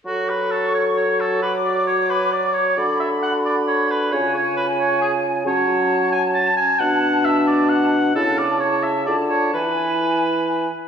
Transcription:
<<
  \new Staff \with { instrumentName = "Flute section" } { \time 3/4 \key fis \minor \tempo 4 = 133 cis'''2. | d'''2. | b''2. | gis''2. |
\key a \major a''2.~ | a''2. | a''4 a''4 a''4 | gis''2~ gis''8 r8 | }
  \new Staff \with { instrumentName = "Oboe" } { \time 3/4 \key fis \minor fis'8 b'8 a'8 cis''8 cis''8 a'8 | b'8 d''8 cis''8 b'8 d''8 cis''8 | d''8 e''8 fis''8 d''8 cis''8 b'8 | cis''8 cis''8 b'8 cis''8 gis'8 r8 |
\key a \major cis''4. gis''8 a''8 gis''8 | fis''4 e''8 d''8 fis''4 | a'8 d''8 cis''8 e''8 d''8 cis''8 | b'2~ b'8 r8 | }
  \new Staff \with { instrumentName = "Clarinet" } { \time 3/4 \key fis \minor a'2. | fis'2.~ | fis'2. | eis'2. |
\key a \major cis'2~ cis'8 r8 | d'2. | e'4 e'4 f'4 | e'2~ e'8 r8 | }
  \new Staff \with { instrumentName = "Bassoon" } { \clef bass \time 3/4 \key fis \minor fis2.~ | fis2. | d2. | cis2. |
\key a \major fis2~ fis8 r8 | b,2. | cis2 d4 | e2~ e8 r8 | }
>>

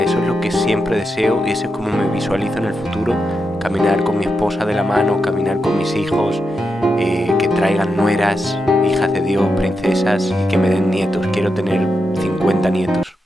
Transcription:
\new Staff \with { instrumentName = "Nylon-string guitar" } { \time 4/4 \key f \minor \tempo 4 = 129 << { <aes ees' g'>4 <aes ees' g'>4 r8 <aes ees' g'>4. | <ees aes c'>4 <ees aes c'>4 r8 <ees aes c'>4. | <aes ees' g'>4 <aes ees' g'>4 r8 <aes ees' g'>4. | <aes des' f'>8 r8 <aes des' f'>4. <aes des' f'>4 <aes ees' g'>8~ |
<aes ees' g'>4 <aes ees' g'>4. <aes ees' g'>4. | <fis b cis'>8 r8 <fis b cis'>4 r8 <fis b cis'>4 <fis c'>8~ | <fis c'>4 <ges a c'>4. <ges c' f'>4 <f c' ees'>8 | } \\ { f2 c2 | bes,2 f,2 | f2 c2 | ees2 bes,2 |
f2 c2 | g,2 g,2 | aes,2 ees4 r4 | } >> }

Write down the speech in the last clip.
Eso es lo que siempre deseo y eso es como me visualizo en el futuro. Caminar con mi esposa de la mano, caminar con mis hijos, eh, que traigan nueras, hijas de Dios, princesas y que me den nietos. Quiero tener 50 nietos.